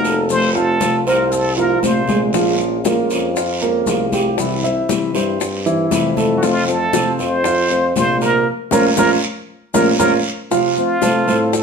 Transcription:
Already playing: tuba F1, nylon-string guitar D#3 A#3 D#4 F#4, muted trumpet A#4
0.04 grand piano A4, short guiro, maracas
0.29 nylon-string guitar C3 F3 A3 C4 F4, muted trumpet C5, high conga, long guiro, maracas
0.55 nylon-string guitar A3 C4 F4, grand piano F4 F5, muted trumpet A4, high conga, maracas
0.80 nylon-string guitar C3 F3 A3 C4 F4, high conga, short guiro, maracas
1.05 tuba C2, nylon-string guitar A3 C4 F4, grand piano C4 C5, muted trumpet A#4, high conga, short guiro, maracas
1.28 muted trumpet A4 A#4, high conga, long guiro, maracas
1.33 muted nylon-string guitar stroke
1.57 grand piano F3 F4, nylon-string guitar A3 C4 F4, muted trumpet A#4, high conga, maracas
1.82 tuba A#1, nylon-string guitar C3 F3 A3 C4 F4, muted trumpet C5, high conga, short guiro, maracas
2.08 grand piano G#3 G#4, high conga, short guiro, maracas
2.33 nylon-string guitar F3 G#3 C#4 F4, grand piano F3 F4, high bongo, high conga, long guiro, maracas
2.58 nylon-string guitar G#3 C#4 F4, high conga, maracas
2.84 nylon-string guitar F3 G#3 C#4 F4, grand piano A#3 A#4, high bongo, high conga, short guiro, maracas
3.09 tuba F2, nylon-string guitar G#3 C#4 F4, high bongo, high conga, short guiro, maracas
3.36 grand piano F4 F5, muted nylon-string guitar stroke, high bongo, high conga, long guiro, maracas
3.62 nylon-string guitar G#3 C#4 F4, grand piano A#3 A#4, high bongo, high conga, maracas
3.86 tuba C2, nylon-string guitar F3 G#3 C#4 F4, high bongo, low bongo, high conga, short guiro, maracas
4.12 grand piano G4, high bongo, high conga, short guiro, maracas
4.38 nylon-string guitar C3 E3 G3 C4 E4, high bongo, high conga, long guiro, maracas
4.63 nylon-string guitar G3 C4 E4, grand piano E4 E5, high conga, maracas
4.88 nylon-string guitar C3 E3 G3 C4 E4, high bongo, high conga, short guiro, maracas
5.14 tuba G2, nylon-string guitar G3 C4 E4, grand piano C4 C5, high bongo, high conga, short guiro, maracas
5.40 muted nylon-string guitar stroke, high bongo, high conga, long guiro, maracas
5.66 grand piano E3 E4, nylon-string guitar G3 C4 E4, high bongo, high conga, maracas
5.90 tuba F2, nylon-string guitar C3 E3 G3 C4 E4, high bongo, low bongo, high conga, short guiro, maracas
6.17 grand piano A3 A4, high bongo, high conga, short guiro, maracas
6.37 muted trumpet F#4
6.42 nylon-string guitar C3 F3 A3 C4 F4, grand piano F3 F4, muted trumpet F4, high bongo, high conga, long guiro, maracas
6.67 nylon-string guitar A3 C4 F4, muted trumpet A4, high conga, maracas
6.93 nylon-string guitar C3 F3 A3 C4 F4, grand piano C4 C5, high bongo, high conga, short guiro, maracas
7.18 tuba F2, nylon-string guitar A3 C4 F4, muted trumpet C5, high bongo, high conga, short guiro, maracas
7.44 grand piano F4 F5, muted nylon-string guitar stroke, high bongo, high conga, long guiro, maracas
7.70 nylon-string guitar A3 C4 F4, grand piano C4 C5, high bongo, high conga, maracas
7.96 tuba A#1, nylon-string guitar C3 F3 A3 C4 F4, muted trumpet C5, high bongo, low bongo, high conga, short guiro, maracas
8.21 grand piano A#3 A#4, muted trumpet A#4, high bongo, short guiro, maracas
8.71 tuba A#1, nylon-string guitar F3 A#3 C#4, grand piano C#4 F4 A#4, muted trumpet A#4, low bongo, high conga, long guiro, maracas
8.97 tuba A#1, nylon-string guitar F3 A#3 C#4, grand piano C#4 F4 A#4, muted trumpet A#4, low bongo, high conga, long guiro, maracas
9.74 tuba A#1, nylon-string guitar F3 A#3 C#4, grand piano C#4 F4 A#4, muted trumpet A#4, low bongo, high conga, long guiro, maracas
9.99 tuba A#1, nylon-string guitar F3 A#3 C#4, grand piano C#4 F4 A#4, muted trumpet A#4, low bongo, high conga, long guiro, maracas
10.50 nylon-string guitar C3 F3 A3 C4 F4, grand piano F3 F4 F5, high bongo, high conga, long guiro, maracas
10.77 nylon-string guitar A3 C4 F4, muted trumpet F4, high conga, maracas
11.02 nylon-string guitar C3 F3 A3 C4 F4, grand piano A3 A4 C5, high bongo, high conga, short guiro, maracas
11.27 tuba A2, grand piano A3 A4 C5, nylon-string guitar A3 C4, high bongo, high conga, short guiro, maracas
11.53 muted trumpet A4, muted nylon-string guitar stroke, high bongo, high conga, long guiro, maracas

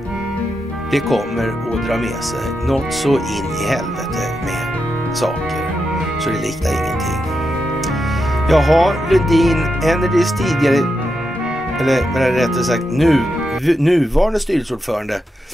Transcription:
0.05 upright bass D#2, nylon-string guitar G3, cello G3, cor anglais A#4
0.37 nylon-string guitar A#3
0.70 nylon-string guitar D#3, cello D#3, cor anglais G4
1.03 nylon-string guitar A#3
1.37 upright bass A#1, cello A#2, nylon-string guitar D#3, cor anglais D#4
1.72 upright bass A#1, cello D3, nylon-string guitar A#3
1.76 cor anglais F4
2.08 cello A#2, nylon-string guitar D#3, cor anglais D#4
2.26 upright bass G2
2.43 upright bass F2, nylon-string guitar A#3
2.61 upright bass D#2
2.77 upright bass D#2, nylon-string guitar D#3, cello D#3, cor anglais F#4
3.04 cello G#3, cor anglais B4
3.11 cello F#3, nylon-string guitar C#4, cor anglais A#4
3.44 nylon-string guitar D#3, cello D#3
3.49 cor anglais G#4
3.75 cello F#3, nylon-string guitar C#4, cor anglais A#4
3.82 cello F3, cor anglais G#4
3.94 cello D#3, cor anglais F#4
4.02 cello F3, cor anglais G#4
4.09 upright bass A#1, cello D#3, nylon-string guitar A#3, cor anglais F#4
4.36 cello D#3, cor anglais F#4
4.42 upright bass A#1, cello C#3, nylon-string guitar C#4, cor anglais F4
4.74 cello A#2, nylon-string guitar D#3
4.78 cor anglais D#4
5.05 nylon-string guitar C#4
5.36 upright bass D#2, nylon-string guitar D#3, cello D#3
5.40 cor anglais F#4
5.68 nylon-string guitar D#3, cello F#3, cor anglais A#4
5.74 cello F3, cor anglais G#4
5.82 cello F#3, cor anglais A#4
6.00 cello D#3, nylon-string guitar D#3, cor anglais G#4
6.31 nylon-string guitar D#3
6.61 upright bass D#2, nylon-string guitar D#3, cello D#3
6.66 cor anglais F#4
6.92 upright bass D#2, cello G#2, nylon-string guitar D#3, cor anglais C4
7.24 cello C3, nylon-string guitar D#3, cor anglais D#4
7.54 nylon-string guitar D#3
7.85 upright bass C#2, cello G#2, nylon-string guitar C#3
7.89 cor anglais C#4
8.16 cello B2, nylon-string guitar G#3
8.21 cor anglais D#4
8.48 nylon-string guitar C#3, cello C#3
8.52 cor anglais F4
8.77 cello D#3, nylon-string guitar G#3, cor anglais F#4
8.85 cello C#3, cor anglais F4
8.95 cello B2, cor anglais D#4
9.04 cello C#3, cor anglais F4
9.10 upright bass G#1, nylon-string guitar C#3
9.15 cello F3, cor anglais A#4
9.42 upright bass G#1, cello C#3, nylon-string guitar G#3
9.47 cor anglais F4
9.74 nylon-string guitar C#3
9.78 cello G#2, cor anglais D#4
10.06 nylon-string guitar G#3
10.38 upright bass A#1, cello C#3, nylon-string guitar A#3
10.42 cor anglais F4
10.70 cello F3, nylon-string guitar A#3
10.74 cor anglais G#4
10.96 cello D#3, cor anglais F#4
11.02 cello C#3, nylon-string guitar A#3, cor anglais F4
11.35 cello D#3, nylon-string guitar A#3, cor anglais F#4
11.67 upright bass F2, cello C#3, nylon-string guitar A#3
11.72 cor anglais F4
12.00 upright bass F2, cello F#3, nylon-string guitar A#3, cor anglais A#4
12.34 cello F3, nylon-string guitar A#3
12.39 cor anglais G#4
12.68 nylon-string guitar A#3
13.00 upright bass D#2, nylon-string guitar D#3, cello G3
13.05 cor anglais A#4
13.33 cello D#3, nylon-string guitar A#3
13.38 cor anglais G4

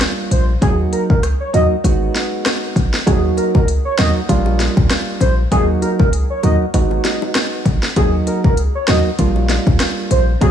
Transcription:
Already playing: synth stab G3 A#3 D4 F4
0.01 cross-stick, snare, closed hi-hat
0.31 808-style bass A#1, soft synth lead C5, closed hi-hat
0.61 808-style bass D#2, synth stab F#3 A#3 D#4 F#4, soft synth lead G#4, kick, closed hi-hat
0.93 soft synth lead A#4, closed hi-hat
1.10 808-style bass C#2, soft synth lead A#4, kick
1.23 cross-stick, closed hi-hat
1.40 soft synth lead C#5
1.53 808-style bass D#2, synth stab F#3 A#3 D#4 F#4, soft synth lead D#5, closed hi-hat
1.84 808-style bass G#1, synth stab G#3 B3 D#4 F#4, kick, closed hi-hat
2.15 snare, closed hi-hat
2.46 cross-stick, snare, closed hi-hat
2.76 808-style bass A#1, kick, closed hi-hat
2.94 snare
3.06 808-style bass D#2, synth stab F#3 A#3 D#4 F#4, soft synth lead G#4, kick, closed hi-hat, high bongo
3.37 soft synth lead A#4, closed hi-hat, high bongo
3.55 808-style bass C#2, soft synth lead A#4, kick, high bongo
3.68 closed hi-hat
3.85 soft synth lead C#5
3.98 808-style bass D#2, synth stab F#3 A#3 D#4 F#4, soft synth lead D#5, cross-stick, snare, closed hi-hat, low bongo
4.29 808-style bass A#1, synth stab G3 A#3 D4 F4, kick, closed hi-hat, high bongo
4.46 high bongo
4.60 snare, closed hi-hat, high bongo
4.77 808-style bass D2, kick, high bongo
4.90 cross-stick, snare, closed hi-hat
5.21 808-style bass A#1, soft synth lead C5, closed hi-hat, low bongo
5.51 808-style bass D#2, synth stab F#3 A#3 D#4 F#4, soft synth lead G#4, kick, closed hi-hat, high bongo
5.82 soft synth lead A#4, closed hi-hat, high bongo
5.99 808-style bass C#2, soft synth lead A#4, kick, high bongo
6.13 closed hi-hat
6.30 soft synth lead C#5
6.43 808-style bass D#2, synth stab F#3 A#3 D#4 F#4, soft synth lead D#5, closed hi-hat, low bongo
6.74 808-style bass G#1, synth stab G#3 B3 D#4 F#4, kick, closed hi-hat, high bongo
6.91 high bongo
7.05 snare, closed hi-hat, high bongo
7.22 high bongo
7.35 cross-stick, snare, closed hi-hat
7.65 808-style bass A#1, kick, closed hi-hat, low bongo
7.83 snare
7.96 808-style bass D#2, synth stab F#3 A#3 D#4 F#4, soft synth lead G#4, kick, closed hi-hat, high bongo
8.27 soft synth lead A#4, closed hi-hat, high bongo
8.44 808-style bass C#2, soft synth lead A#4, kick, high bongo
8.57 closed hi-hat
8.75 soft synth lead C#5
8.88 808-style bass D#2, synth stab F#3 A#3 D#4 F#4, soft synth lead D#5, cross-stick, snare, closed hi-hat, low bongo
9.19 808-style bass A#1, synth stab G3 A#3 D4 F4, kick, closed hi-hat, high bongo
9.36 high bongo
9.49 snare, closed hi-hat, high bongo
9.67 808-style bass D2, kick, high bongo
9.80 cross-stick, snare, closed hi-hat
10.11 808-style bass A#1, soft synth lead C5, closed hi-hat, low bongo
10.41 808-style bass D#2, synth stab F#3 A#3 D#4 F#4, soft synth lead G#4, kick, closed hi-hat, high bongo

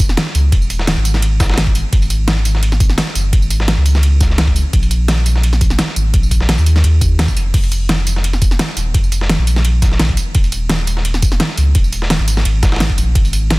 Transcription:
Already playing: sub bass D#1
0.09 snare
0.17 snare, closed hi-hat, ride bell
0.27 snare
0.35 sub bass C#2, closed hi-hat, ride bell, tambourine
0.52 sub bass D#1, kick, closed hi-hat, ride bell
0.62 tambourine
0.70 closed hi-hat, ride bell, tambourine
0.79 snare
0.87 snare, closed hi-hat, ride bell
0.97 sub bass G#1
1.05 closed hi-hat, ride bell, tambourine
1.14 snare
1.22 closed hi-hat, ride bell
1.40 kick, snare, closed hi-hat, open hi-hat, ride bell, tambourine
1.50 snare, open hi-hat
1.54 snare, open hi-hat
1.58 snare, closed hi-hat, ride bell
1.67 kick, closed hi-hat
1.75 closed hi-hat, ride bell, tambourine
1.93 sub bass G#1, kick, closed hi-hat, ride bell
2.02 closed hi-hat, tambourine
2.10 closed hi-hat, ride bell, tambourine
2.28 snare, closed hi-hat, open hi-hat, ride bell
2.45 closed hi-hat, ride bell, tambourine
2.55 snare
2.63 closed hi-hat, ride bell
2.72 snare
2.80 kick, closed hi-hat, ride bell, tambourine
2.90 snare
2.98 snare, closed hi-hat, ride bell
3.07 snare
3.15 sub bass F#1, closed hi-hat, ride bell, tambourine
3.33 sub bass G#1, kick, closed hi-hat, ride bell
3.42 tambourine
3.50 closed hi-hat, ride bell, tambourine
3.60 snare
3.68 snare, closed hi-hat, ride bell
3.77 sub bass C#2
3.86 closed hi-hat, ride bell, tambourine
3.95 snare
4.03 closed hi-hat, ride bell
4.21 kick, snare, closed hi-hat, ride bell, tambourine
4.30 snare
4.38 snare, closed hi-hat, ride bell
4.47 kick, closed hi-hat
4.56 closed hi-hat, ride bell, tambourine
4.73 sub bass A#1, kick, closed hi-hat, ride bell
4.83 closed hi-hat, tambourine
4.91 closed hi-hat, ride bell, tambourine
5.08 snare, closed hi-hat, open hi-hat, ride bell
5.26 closed hi-hat, ride bell, tambourine
5.36 snare
5.43 closed hi-hat, ride bell
5.53 snare
5.61 kick, closed hi-hat, ride bell, tambourine
5.70 snare
5.79 snare, closed hi-hat, ride bell
5.88 snare
5.96 sub bass G#1, closed hi-hat, ride bell, tambourine
6.14 sub bass A#1, kick, closed hi-hat, ride bell
6.23 tambourine
6.31 kick, closed hi-hat, ride bell, tambourine
6.41 snare
6.49 snare, closed hi-hat, ride bell
6.58 sub bass D#2, tambourine
6.66 closed hi-hat, ride bell, tambourine
6.76 snare
6.84 sub bass D#2, closed hi-hat, ride bell
7.01 kick, closed hi-hat, ride bell, tambourine
7.19 snare, closed hi-hat, open hi-hat, ride bell
7.28 kick, tambourine
7.36 sub bass F1, closed hi-hat, ride bell, tambourine
7.54 sub bass F1, kick, closed hi-hat, crash, ride bell
7.63 closed hi-hat, tambourine
7.72 closed hi-hat, ride bell, tambourine
7.89 snare, closed hi-hat, open hi-hat, ride bell
8.07 closed hi-hat, ride bell, tambourine
8.16 snare
8.24 closed hi-hat, ride bell
8.33 snare
8.42 kick, closed hi-hat, ride bell, tambourine
8.51 snare
8.59 snare, closed hi-hat, ride bell
8.69 snare
8.77 sub bass D#1, closed hi-hat, ride bell, tambourine
8.94 sub bass F1, kick, closed hi-hat, ride bell
9.04 tambourine
9.12 closed hi-hat, ride bell, tambourine
9.21 snare
9.29 snare, closed hi-hat, ride bell
9.39 sub bass A#1
9.47 closed hi-hat, ride bell, tambourine
9.56 snare
9.65 closed hi-hat, ride bell
9.82 kick, snare, closed hi-hat, ride bell, tambourine
9.92 snare
9.99 snare, closed hi-hat, ride bell
10.09 kick, closed hi-hat
10.17 closed hi-hat, ride bell, tambourine
10.35 sub bass D#1, kick, closed hi-hat, ride bell
10.44 closed hi-hat, tambourine
10.52 closed hi-hat, ride bell, tambourine
10.70 snare, closed hi-hat, open hi-hat, ride bell
10.87 closed hi-hat, ride bell, tambourine
10.97 snare
11.05 closed hi-hat, ride bell
11.14 snare
11.22 kick, closed hi-hat, ride bell, tambourine
11.32 snare
11.40 snare, closed hi-hat, ride bell
11.49 snare
11.57 sub bass C#2, closed hi-hat, ride bell, tambourine
11.75 sub bass D#1, kick, closed hi-hat, ride bell
11.84 tambourine
11.93 closed hi-hat, ride bell, tambourine
12.02 snare
12.10 snare, closed hi-hat, ride bell
12.20 sub bass G#1
12.28 closed hi-hat, ride bell, tambourine
12.37 snare
12.45 sub bass G#1, closed hi-hat, ride bell
12.63 kick, snare, closed hi-hat, open hi-hat, ride bell, tambourine
12.72 snare, open hi-hat
12.76 snare, open hi-hat
12.80 snare, closed hi-hat, ride bell
12.90 kick, closed hi-hat
12.98 sub bass A#1, closed hi-hat, ride bell, tambourine
13.15 sub bass G#1, kick, closed hi-hat, ride bell
13.25 closed hi-hat, tambourine
13.33 closed hi-hat, ride bell, tambourine
13.50 snare, closed hi-hat, open hi-hat, ride bell

